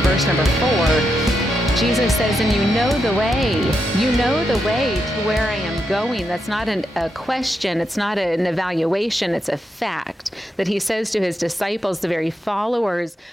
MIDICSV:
0, 0, Header, 1, 6, 480
1, 0, Start_track
1, 0, Tempo, 409277
1, 539, Time_signature, 4, 2, 24, 8
1, 14768, End_track
2, 0, Start_track
2, 0, Title_t, "Lead electric guitar"
2, 0, Program_c, 0, 29
2, 565, Note_on_c, 0, 73, 100
2, 920, Note_on_c, 0, 71, 89
2, 924, Note_off_c, 0, 73, 0
2, 1023, Note_off_c, 0, 71, 0
2, 1041, Note_on_c, 0, 70, 91
2, 1514, Note_off_c, 0, 70, 0
2, 1519, Note_on_c, 0, 71, 92
2, 1745, Note_on_c, 0, 73, 104
2, 1758, Note_off_c, 0, 71, 0
2, 2217, Note_off_c, 0, 73, 0
2, 2222, Note_on_c, 0, 75, 110
2, 2701, Note_on_c, 0, 79, 110
2, 2718, Note_off_c, 0, 75, 0
2, 3617, Note_off_c, 0, 79, 0
2, 4383, Note_on_c, 0, 73, 97
2, 4738, Note_on_c, 0, 71, 89
2, 4755, Note_off_c, 0, 73, 0
2, 4856, Note_off_c, 0, 71, 0
2, 4856, Note_on_c, 0, 70, 84
2, 5336, Note_off_c, 0, 70, 0
2, 5341, Note_on_c, 0, 71, 93
2, 5590, Note_off_c, 0, 71, 0
2, 5597, Note_on_c, 0, 75, 110
2, 6044, Note_off_c, 0, 75, 0
2, 6058, Note_on_c, 0, 75, 110
2, 6536, Note_off_c, 0, 75, 0
2, 6541, Note_on_c, 0, 76, 115
2, 7454, Note_off_c, 0, 76, 0
2, 8208, Note_on_c, 0, 73, 116
2, 8572, Note_on_c, 0, 71, 99
2, 8586, Note_off_c, 0, 73, 0
2, 8687, Note_off_c, 0, 71, 0
2, 8692, Note_on_c, 0, 70, 98
2, 8928, Note_on_c, 0, 75, 120
2, 8944, Note_off_c, 0, 70, 0
2, 11527, Note_off_c, 0, 75, 0
2, 14768, End_track
3, 0, Start_track
3, 0, Title_t, "Distorted electric guitar"
3, 0, Program_c, 1, 30
3, 58, Note_on_c, 1, 49, 91
3, 66, Note_on_c, 1, 56, 92
3, 71, Note_on_c, 1, 61, 98
3, 282, Note_off_c, 1, 49, 0
3, 287, Note_off_c, 1, 61, 0
3, 288, Note_off_c, 1, 56, 0
3, 296, Note_on_c, 1, 49, 93
3, 301, Note_on_c, 1, 61, 115
3, 302, Note_on_c, 1, 56, 90
3, 524, Note_off_c, 1, 49, 0
3, 525, Note_on_c, 1, 39, 105
3, 526, Note_off_c, 1, 61, 0
3, 527, Note_off_c, 1, 56, 0
3, 536, Note_on_c, 1, 51, 114
3, 537, Note_on_c, 1, 46, 102
3, 772, Note_off_c, 1, 46, 0
3, 782, Note_off_c, 1, 39, 0
3, 786, Note_on_c, 1, 46, 93
3, 787, Note_on_c, 1, 39, 90
3, 790, Note_off_c, 1, 51, 0
3, 795, Note_on_c, 1, 51, 99
3, 1010, Note_off_c, 1, 46, 0
3, 1013, Note_off_c, 1, 39, 0
3, 1018, Note_on_c, 1, 39, 94
3, 1025, Note_off_c, 1, 51, 0
3, 1025, Note_on_c, 1, 46, 107
3, 1030, Note_on_c, 1, 51, 96
3, 1263, Note_off_c, 1, 46, 0
3, 1268, Note_off_c, 1, 39, 0
3, 1273, Note_on_c, 1, 39, 105
3, 1275, Note_off_c, 1, 51, 0
3, 1277, Note_on_c, 1, 46, 108
3, 1280, Note_on_c, 1, 51, 105
3, 1488, Note_off_c, 1, 39, 0
3, 1494, Note_off_c, 1, 46, 0
3, 1497, Note_off_c, 1, 51, 0
3, 1502, Note_on_c, 1, 39, 79
3, 1508, Note_on_c, 1, 46, 84
3, 1511, Note_on_c, 1, 51, 104
3, 1726, Note_off_c, 1, 39, 0
3, 1735, Note_off_c, 1, 46, 0
3, 1736, Note_off_c, 1, 51, 0
3, 1740, Note_on_c, 1, 39, 94
3, 1749, Note_on_c, 1, 46, 94
3, 1750, Note_on_c, 1, 51, 109
3, 1975, Note_off_c, 1, 39, 0
3, 1982, Note_off_c, 1, 46, 0
3, 1985, Note_off_c, 1, 51, 0
3, 1989, Note_on_c, 1, 39, 94
3, 1996, Note_on_c, 1, 46, 97
3, 1999, Note_on_c, 1, 51, 98
3, 2209, Note_off_c, 1, 46, 0
3, 2214, Note_off_c, 1, 39, 0
3, 2222, Note_off_c, 1, 51, 0
3, 2223, Note_on_c, 1, 46, 98
3, 2228, Note_on_c, 1, 39, 88
3, 2236, Note_on_c, 1, 51, 104
3, 2450, Note_off_c, 1, 39, 0
3, 2454, Note_off_c, 1, 46, 0
3, 2462, Note_off_c, 1, 51, 0
3, 2464, Note_on_c, 1, 39, 114
3, 2468, Note_on_c, 1, 46, 114
3, 2476, Note_on_c, 1, 51, 122
3, 2699, Note_off_c, 1, 39, 0
3, 2701, Note_off_c, 1, 51, 0
3, 2707, Note_off_c, 1, 46, 0
3, 2713, Note_on_c, 1, 39, 83
3, 2715, Note_on_c, 1, 51, 102
3, 2721, Note_on_c, 1, 46, 97
3, 2944, Note_off_c, 1, 39, 0
3, 2945, Note_off_c, 1, 51, 0
3, 2948, Note_off_c, 1, 46, 0
3, 2958, Note_on_c, 1, 39, 88
3, 2959, Note_on_c, 1, 51, 99
3, 2962, Note_on_c, 1, 46, 105
3, 3176, Note_off_c, 1, 39, 0
3, 3182, Note_off_c, 1, 51, 0
3, 3186, Note_off_c, 1, 46, 0
3, 3190, Note_on_c, 1, 39, 82
3, 3196, Note_on_c, 1, 51, 99
3, 3200, Note_on_c, 1, 46, 102
3, 3407, Note_off_c, 1, 39, 0
3, 3409, Note_off_c, 1, 46, 0
3, 3417, Note_off_c, 1, 51, 0
3, 3421, Note_on_c, 1, 39, 88
3, 3423, Note_on_c, 1, 46, 87
3, 3431, Note_on_c, 1, 51, 102
3, 3643, Note_off_c, 1, 39, 0
3, 3653, Note_off_c, 1, 46, 0
3, 3654, Note_off_c, 1, 51, 0
3, 3657, Note_on_c, 1, 39, 93
3, 3667, Note_on_c, 1, 46, 104
3, 3668, Note_on_c, 1, 51, 94
3, 3892, Note_off_c, 1, 39, 0
3, 3899, Note_off_c, 1, 46, 0
3, 3904, Note_off_c, 1, 51, 0
3, 3906, Note_on_c, 1, 39, 90
3, 3914, Note_on_c, 1, 46, 88
3, 3918, Note_on_c, 1, 51, 96
3, 4133, Note_off_c, 1, 39, 0
3, 4139, Note_off_c, 1, 46, 0
3, 4142, Note_off_c, 1, 51, 0
3, 4147, Note_on_c, 1, 39, 81
3, 4153, Note_on_c, 1, 46, 83
3, 4156, Note_on_c, 1, 51, 104
3, 4372, Note_off_c, 1, 39, 0
3, 4375, Note_off_c, 1, 46, 0
3, 4377, Note_off_c, 1, 51, 0
3, 4391, Note_on_c, 1, 44, 104
3, 4404, Note_on_c, 1, 51, 111
3, 4406, Note_on_c, 1, 56, 107
3, 4610, Note_off_c, 1, 44, 0
3, 4611, Note_off_c, 1, 51, 0
3, 4623, Note_off_c, 1, 56, 0
3, 4624, Note_on_c, 1, 44, 83
3, 4625, Note_on_c, 1, 51, 91
3, 4628, Note_on_c, 1, 56, 105
3, 4844, Note_off_c, 1, 44, 0
3, 4850, Note_off_c, 1, 51, 0
3, 4858, Note_on_c, 1, 44, 89
3, 4864, Note_on_c, 1, 51, 98
3, 4869, Note_off_c, 1, 56, 0
3, 4874, Note_on_c, 1, 56, 102
3, 5098, Note_off_c, 1, 51, 0
3, 5099, Note_off_c, 1, 44, 0
3, 5112, Note_on_c, 1, 51, 102
3, 5113, Note_on_c, 1, 44, 94
3, 5114, Note_off_c, 1, 56, 0
3, 5119, Note_on_c, 1, 56, 103
3, 5335, Note_off_c, 1, 44, 0
3, 5345, Note_off_c, 1, 51, 0
3, 5345, Note_off_c, 1, 56, 0
3, 5349, Note_on_c, 1, 44, 88
3, 5359, Note_on_c, 1, 51, 86
3, 5359, Note_on_c, 1, 56, 96
3, 5582, Note_off_c, 1, 44, 0
3, 5586, Note_off_c, 1, 51, 0
3, 5596, Note_off_c, 1, 56, 0
3, 5596, Note_on_c, 1, 44, 91
3, 5600, Note_on_c, 1, 51, 110
3, 5610, Note_on_c, 1, 56, 120
3, 5836, Note_off_c, 1, 44, 0
3, 5837, Note_off_c, 1, 51, 0
3, 5838, Note_off_c, 1, 56, 0
3, 5850, Note_on_c, 1, 44, 88
3, 5852, Note_on_c, 1, 51, 95
3, 5852, Note_on_c, 1, 56, 99
3, 6065, Note_off_c, 1, 44, 0
3, 6076, Note_off_c, 1, 51, 0
3, 6079, Note_on_c, 1, 44, 104
3, 6080, Note_off_c, 1, 56, 0
3, 6090, Note_on_c, 1, 51, 97
3, 6094, Note_on_c, 1, 56, 103
3, 6297, Note_off_c, 1, 44, 0
3, 6303, Note_off_c, 1, 51, 0
3, 6305, Note_off_c, 1, 56, 0
3, 6322, Note_on_c, 1, 49, 116
3, 6328, Note_on_c, 1, 56, 110
3, 6333, Note_on_c, 1, 61, 115
3, 6548, Note_off_c, 1, 49, 0
3, 6549, Note_off_c, 1, 56, 0
3, 6554, Note_off_c, 1, 61, 0
3, 6562, Note_on_c, 1, 49, 93
3, 6563, Note_on_c, 1, 56, 104
3, 6568, Note_on_c, 1, 61, 107
3, 6781, Note_off_c, 1, 49, 0
3, 6787, Note_off_c, 1, 56, 0
3, 6787, Note_off_c, 1, 61, 0
3, 6795, Note_on_c, 1, 49, 89
3, 6801, Note_on_c, 1, 56, 92
3, 6802, Note_on_c, 1, 61, 104
3, 7019, Note_off_c, 1, 49, 0
3, 7019, Note_off_c, 1, 61, 0
3, 7024, Note_off_c, 1, 56, 0
3, 7033, Note_on_c, 1, 61, 111
3, 7034, Note_on_c, 1, 49, 86
3, 7038, Note_on_c, 1, 56, 92
3, 7251, Note_off_c, 1, 49, 0
3, 7257, Note_off_c, 1, 56, 0
3, 7265, Note_off_c, 1, 61, 0
3, 7265, Note_on_c, 1, 49, 77
3, 7271, Note_on_c, 1, 56, 84
3, 7280, Note_on_c, 1, 61, 95
3, 7483, Note_off_c, 1, 56, 0
3, 7484, Note_off_c, 1, 49, 0
3, 7493, Note_off_c, 1, 61, 0
3, 7497, Note_on_c, 1, 56, 124
3, 7498, Note_on_c, 1, 49, 94
3, 7507, Note_on_c, 1, 61, 127
3, 7731, Note_off_c, 1, 49, 0
3, 7736, Note_off_c, 1, 56, 0
3, 7743, Note_off_c, 1, 61, 0
3, 7745, Note_on_c, 1, 49, 89
3, 7750, Note_on_c, 1, 56, 97
3, 7757, Note_on_c, 1, 61, 101
3, 7953, Note_off_c, 1, 49, 0
3, 7962, Note_off_c, 1, 56, 0
3, 7967, Note_off_c, 1, 61, 0
3, 7967, Note_on_c, 1, 49, 101
3, 7976, Note_on_c, 1, 56, 91
3, 7981, Note_on_c, 1, 61, 100
3, 8200, Note_off_c, 1, 49, 0
3, 8204, Note_off_c, 1, 56, 0
3, 8207, Note_off_c, 1, 61, 0
3, 8223, Note_on_c, 1, 39, 99
3, 8226, Note_on_c, 1, 46, 116
3, 8231, Note_on_c, 1, 51, 105
3, 8448, Note_off_c, 1, 39, 0
3, 8448, Note_off_c, 1, 46, 0
3, 8453, Note_on_c, 1, 39, 86
3, 8460, Note_off_c, 1, 51, 0
3, 8462, Note_on_c, 1, 46, 86
3, 8464, Note_on_c, 1, 51, 100
3, 8678, Note_off_c, 1, 39, 0
3, 8682, Note_off_c, 1, 46, 0
3, 8682, Note_on_c, 1, 39, 91
3, 8694, Note_off_c, 1, 51, 0
3, 8696, Note_on_c, 1, 46, 96
3, 8699, Note_on_c, 1, 51, 106
3, 8916, Note_off_c, 1, 46, 0
3, 8926, Note_off_c, 1, 39, 0
3, 8927, Note_off_c, 1, 51, 0
3, 8930, Note_on_c, 1, 46, 101
3, 8931, Note_on_c, 1, 39, 100
3, 8931, Note_on_c, 1, 51, 106
3, 9156, Note_off_c, 1, 46, 0
3, 9165, Note_off_c, 1, 39, 0
3, 9170, Note_on_c, 1, 39, 90
3, 9170, Note_on_c, 1, 46, 94
3, 9174, Note_off_c, 1, 51, 0
3, 9178, Note_on_c, 1, 51, 93
3, 9403, Note_off_c, 1, 39, 0
3, 9403, Note_off_c, 1, 46, 0
3, 9408, Note_on_c, 1, 39, 111
3, 9417, Note_on_c, 1, 46, 105
3, 9423, Note_off_c, 1, 51, 0
3, 9427, Note_on_c, 1, 51, 104
3, 9653, Note_off_c, 1, 46, 0
3, 9662, Note_off_c, 1, 39, 0
3, 9667, Note_off_c, 1, 51, 0
3, 9667, Note_on_c, 1, 39, 88
3, 9667, Note_on_c, 1, 46, 87
3, 9672, Note_on_c, 1, 51, 101
3, 9882, Note_off_c, 1, 46, 0
3, 9890, Note_off_c, 1, 39, 0
3, 9895, Note_on_c, 1, 39, 88
3, 9897, Note_on_c, 1, 46, 92
3, 9901, Note_off_c, 1, 51, 0
3, 9906, Note_on_c, 1, 51, 92
3, 10122, Note_off_c, 1, 39, 0
3, 10130, Note_off_c, 1, 46, 0
3, 10132, Note_off_c, 1, 51, 0
3, 10136, Note_on_c, 1, 39, 88
3, 10144, Note_on_c, 1, 46, 125
3, 10146, Note_on_c, 1, 51, 111
3, 10370, Note_off_c, 1, 39, 0
3, 10370, Note_off_c, 1, 46, 0
3, 10376, Note_off_c, 1, 51, 0
3, 10384, Note_on_c, 1, 39, 93
3, 10384, Note_on_c, 1, 46, 91
3, 10390, Note_on_c, 1, 51, 93
3, 10613, Note_off_c, 1, 39, 0
3, 10620, Note_off_c, 1, 46, 0
3, 10622, Note_off_c, 1, 51, 0
3, 10627, Note_on_c, 1, 39, 93
3, 10634, Note_on_c, 1, 46, 105
3, 10636, Note_on_c, 1, 51, 102
3, 10842, Note_off_c, 1, 39, 0
3, 10848, Note_off_c, 1, 46, 0
3, 10856, Note_on_c, 1, 39, 99
3, 10860, Note_off_c, 1, 51, 0
3, 10862, Note_on_c, 1, 46, 88
3, 10874, Note_on_c, 1, 51, 96
3, 11102, Note_off_c, 1, 39, 0
3, 11104, Note_off_c, 1, 46, 0
3, 11107, Note_off_c, 1, 51, 0
3, 11116, Note_on_c, 1, 39, 88
3, 11118, Note_on_c, 1, 46, 95
3, 11121, Note_on_c, 1, 51, 102
3, 11317, Note_off_c, 1, 39, 0
3, 11319, Note_off_c, 1, 51, 0
3, 11321, Note_off_c, 1, 46, 0
3, 11331, Note_on_c, 1, 39, 110
3, 11333, Note_on_c, 1, 51, 105
3, 11335, Note_on_c, 1, 46, 94
3, 11573, Note_off_c, 1, 39, 0
3, 11576, Note_off_c, 1, 46, 0
3, 11576, Note_off_c, 1, 51, 0
3, 11587, Note_on_c, 1, 39, 84
3, 11590, Note_on_c, 1, 46, 99
3, 11591, Note_on_c, 1, 51, 97
3, 11814, Note_off_c, 1, 39, 0
3, 11818, Note_off_c, 1, 46, 0
3, 11825, Note_off_c, 1, 51, 0
3, 11828, Note_on_c, 1, 39, 87
3, 11832, Note_on_c, 1, 46, 94
3, 11839, Note_on_c, 1, 51, 108
3, 12050, Note_off_c, 1, 39, 0
3, 12052, Note_off_c, 1, 46, 0
3, 12055, Note_off_c, 1, 51, 0
3, 14768, End_track
4, 0, Start_track
4, 0, Title_t, "Distorted electric guitar"
4, 0, Program_c, 2, 30
4, 5800, Note_on_c, 2, 44, 95
4, 6036, Note_off_c, 2, 44, 0
4, 14768, End_track
5, 0, Start_track
5, 0, Title_t, "Picked electric bass"
5, 0, Program_c, 3, 34
5, 53, Note_on_c, 3, 37, 95
5, 490, Note_off_c, 3, 37, 0
5, 529, Note_on_c, 3, 27, 97
5, 751, Note_off_c, 3, 27, 0
5, 781, Note_on_c, 3, 27, 92
5, 998, Note_off_c, 3, 27, 0
5, 1010, Note_on_c, 3, 27, 110
5, 1232, Note_off_c, 3, 27, 0
5, 1254, Note_on_c, 3, 27, 93
5, 1474, Note_off_c, 3, 27, 0
5, 1500, Note_on_c, 3, 27, 100
5, 1718, Note_off_c, 3, 27, 0
5, 1737, Note_on_c, 3, 34, 88
5, 1956, Note_off_c, 3, 34, 0
5, 1974, Note_on_c, 3, 34, 97
5, 2412, Note_off_c, 3, 34, 0
5, 2466, Note_on_c, 3, 27, 95
5, 2899, Note_off_c, 3, 27, 0
5, 2937, Note_on_c, 3, 27, 93
5, 3157, Note_off_c, 3, 27, 0
5, 3189, Note_on_c, 3, 32, 95
5, 3404, Note_off_c, 3, 32, 0
5, 3418, Note_on_c, 3, 34, 102
5, 3638, Note_off_c, 3, 34, 0
5, 3679, Note_on_c, 3, 27, 96
5, 3890, Note_off_c, 3, 27, 0
5, 3900, Note_on_c, 3, 27, 81
5, 4336, Note_off_c, 3, 27, 0
5, 4380, Note_on_c, 3, 32, 99
5, 4599, Note_off_c, 3, 32, 0
5, 4622, Note_on_c, 3, 32, 96
5, 4840, Note_off_c, 3, 32, 0
5, 4861, Note_on_c, 3, 32, 99
5, 5079, Note_off_c, 3, 32, 0
5, 5101, Note_on_c, 3, 32, 85
5, 5320, Note_off_c, 3, 32, 0
5, 5338, Note_on_c, 3, 32, 103
5, 5557, Note_off_c, 3, 32, 0
5, 5568, Note_on_c, 3, 27, 93
5, 5792, Note_off_c, 3, 27, 0
5, 5810, Note_on_c, 3, 39, 90
5, 6250, Note_off_c, 3, 39, 0
5, 6295, Note_on_c, 3, 37, 96
5, 6732, Note_off_c, 3, 37, 0
5, 6776, Note_on_c, 3, 37, 94
5, 6996, Note_off_c, 3, 37, 0
5, 7020, Note_on_c, 3, 43, 88
5, 7238, Note_off_c, 3, 43, 0
5, 7258, Note_on_c, 3, 44, 96
5, 7476, Note_off_c, 3, 44, 0
5, 7499, Note_on_c, 3, 37, 106
5, 7717, Note_off_c, 3, 37, 0
5, 7741, Note_on_c, 3, 38, 96
5, 8174, Note_off_c, 3, 38, 0
5, 8217, Note_on_c, 3, 27, 98
5, 8436, Note_off_c, 3, 27, 0
5, 8479, Note_on_c, 3, 27, 95
5, 8687, Note_off_c, 3, 27, 0
5, 8700, Note_on_c, 3, 27, 104
5, 8917, Note_off_c, 3, 27, 0
5, 8951, Note_on_c, 3, 27, 84
5, 9163, Note_off_c, 3, 27, 0
5, 9179, Note_on_c, 3, 27, 105
5, 9396, Note_off_c, 3, 27, 0
5, 9411, Note_on_c, 3, 34, 96
5, 9632, Note_off_c, 3, 34, 0
5, 9658, Note_on_c, 3, 34, 102
5, 10092, Note_off_c, 3, 34, 0
5, 10145, Note_on_c, 3, 27, 97
5, 10576, Note_off_c, 3, 27, 0
5, 10613, Note_on_c, 3, 27, 105
5, 10833, Note_off_c, 3, 27, 0
5, 10864, Note_on_c, 3, 32, 93
5, 11078, Note_off_c, 3, 32, 0
5, 11099, Note_on_c, 3, 34, 96
5, 11316, Note_off_c, 3, 34, 0
5, 11342, Note_on_c, 3, 27, 96
5, 11558, Note_off_c, 3, 27, 0
5, 11575, Note_on_c, 3, 27, 89
5, 12011, Note_off_c, 3, 27, 0
5, 14768, End_track
6, 0, Start_track
6, 0, Title_t, "Drums"
6, 52, Note_on_c, 9, 36, 101
6, 59, Note_on_c, 9, 52, 67
6, 169, Note_off_c, 9, 36, 0
6, 176, Note_off_c, 9, 52, 0
6, 536, Note_on_c, 9, 36, 127
6, 539, Note_on_c, 9, 52, 71
6, 653, Note_off_c, 9, 36, 0
6, 657, Note_off_c, 9, 52, 0
6, 1015, Note_on_c, 9, 36, 87
6, 1019, Note_on_c, 9, 52, 74
6, 1132, Note_off_c, 9, 36, 0
6, 1137, Note_off_c, 9, 52, 0
6, 1494, Note_on_c, 9, 38, 110
6, 1494, Note_on_c, 9, 52, 75
6, 1495, Note_on_c, 9, 36, 115
6, 1611, Note_off_c, 9, 38, 0
6, 1611, Note_off_c, 9, 52, 0
6, 1612, Note_off_c, 9, 36, 0
6, 1976, Note_on_c, 9, 36, 97
6, 1976, Note_on_c, 9, 52, 73
6, 2093, Note_off_c, 9, 36, 0
6, 2093, Note_off_c, 9, 52, 0
6, 2458, Note_on_c, 9, 36, 120
6, 2461, Note_on_c, 9, 52, 69
6, 2575, Note_off_c, 9, 36, 0
6, 2578, Note_off_c, 9, 52, 0
6, 2938, Note_on_c, 9, 36, 89
6, 2938, Note_on_c, 9, 52, 67
6, 3055, Note_off_c, 9, 36, 0
6, 3055, Note_off_c, 9, 52, 0
6, 3415, Note_on_c, 9, 38, 117
6, 3415, Note_on_c, 9, 52, 65
6, 3418, Note_on_c, 9, 36, 123
6, 3532, Note_off_c, 9, 38, 0
6, 3532, Note_off_c, 9, 52, 0
6, 3535, Note_off_c, 9, 36, 0
6, 3900, Note_on_c, 9, 36, 97
6, 3904, Note_on_c, 9, 48, 67
6, 4017, Note_off_c, 9, 36, 0
6, 4019, Note_on_c, 9, 36, 85
6, 4021, Note_off_c, 9, 48, 0
6, 4136, Note_off_c, 9, 36, 0
6, 4145, Note_on_c, 9, 45, 101
6, 4257, Note_on_c, 9, 43, 95
6, 4262, Note_off_c, 9, 45, 0
6, 4373, Note_on_c, 9, 49, 127
6, 4373, Note_on_c, 9, 52, 69
6, 4375, Note_off_c, 9, 43, 0
6, 4378, Note_on_c, 9, 36, 121
6, 4491, Note_off_c, 9, 49, 0
6, 4491, Note_off_c, 9, 52, 0
6, 4496, Note_off_c, 9, 36, 0
6, 4858, Note_on_c, 9, 36, 83
6, 4862, Note_on_c, 9, 52, 66
6, 4975, Note_off_c, 9, 36, 0
6, 4979, Note_off_c, 9, 52, 0
6, 5338, Note_on_c, 9, 36, 119
6, 5338, Note_on_c, 9, 38, 120
6, 5338, Note_on_c, 9, 52, 74
6, 5455, Note_off_c, 9, 38, 0
6, 5455, Note_off_c, 9, 52, 0
6, 5456, Note_off_c, 9, 36, 0
6, 5814, Note_on_c, 9, 52, 73
6, 5817, Note_on_c, 9, 36, 87
6, 5931, Note_off_c, 9, 52, 0
6, 5934, Note_off_c, 9, 36, 0
6, 6295, Note_on_c, 9, 52, 82
6, 6296, Note_on_c, 9, 36, 125
6, 6412, Note_off_c, 9, 52, 0
6, 6413, Note_off_c, 9, 36, 0
6, 6777, Note_on_c, 9, 36, 93
6, 6785, Note_on_c, 9, 52, 70
6, 6895, Note_off_c, 9, 36, 0
6, 6902, Note_off_c, 9, 52, 0
6, 7258, Note_on_c, 9, 36, 127
6, 7259, Note_on_c, 9, 38, 121
6, 7259, Note_on_c, 9, 52, 63
6, 7375, Note_off_c, 9, 36, 0
6, 7376, Note_off_c, 9, 38, 0
6, 7376, Note_off_c, 9, 52, 0
6, 7737, Note_on_c, 9, 36, 89
6, 7741, Note_on_c, 9, 52, 64
6, 7854, Note_off_c, 9, 36, 0
6, 7858, Note_off_c, 9, 52, 0
6, 8219, Note_on_c, 9, 36, 126
6, 8219, Note_on_c, 9, 52, 65
6, 8336, Note_off_c, 9, 36, 0
6, 8336, Note_off_c, 9, 52, 0
6, 8693, Note_on_c, 9, 52, 66
6, 8698, Note_on_c, 9, 36, 93
6, 8811, Note_off_c, 9, 52, 0
6, 8815, Note_off_c, 9, 36, 0
6, 9175, Note_on_c, 9, 38, 113
6, 9175, Note_on_c, 9, 52, 76
6, 9180, Note_on_c, 9, 36, 110
6, 9293, Note_off_c, 9, 38, 0
6, 9293, Note_off_c, 9, 52, 0
6, 9297, Note_off_c, 9, 36, 0
6, 9658, Note_on_c, 9, 52, 71
6, 9660, Note_on_c, 9, 36, 88
6, 9776, Note_off_c, 9, 52, 0
6, 9777, Note_off_c, 9, 36, 0
6, 10141, Note_on_c, 9, 36, 127
6, 10141, Note_on_c, 9, 52, 73
6, 10258, Note_off_c, 9, 36, 0
6, 10258, Note_off_c, 9, 52, 0
6, 10619, Note_on_c, 9, 36, 101
6, 10619, Note_on_c, 9, 52, 66
6, 10736, Note_off_c, 9, 36, 0
6, 10737, Note_off_c, 9, 52, 0
6, 11099, Note_on_c, 9, 36, 120
6, 11102, Note_on_c, 9, 38, 127
6, 11102, Note_on_c, 9, 52, 69
6, 11216, Note_off_c, 9, 36, 0
6, 11219, Note_off_c, 9, 38, 0
6, 11219, Note_off_c, 9, 52, 0
6, 11577, Note_on_c, 9, 36, 97
6, 11582, Note_on_c, 9, 38, 70
6, 11695, Note_off_c, 9, 36, 0
6, 11699, Note_off_c, 9, 38, 0
6, 11809, Note_on_c, 9, 45, 101
6, 11926, Note_off_c, 9, 45, 0
6, 11929, Note_on_c, 9, 43, 103
6, 12047, Note_off_c, 9, 43, 0
6, 14768, End_track
0, 0, End_of_file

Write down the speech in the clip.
verse number four, Jesus says, and you know the way. You know the way to where I am going. That's not an, a question. It's not an evaluation. It's a fact that he says to his disciples, the very followers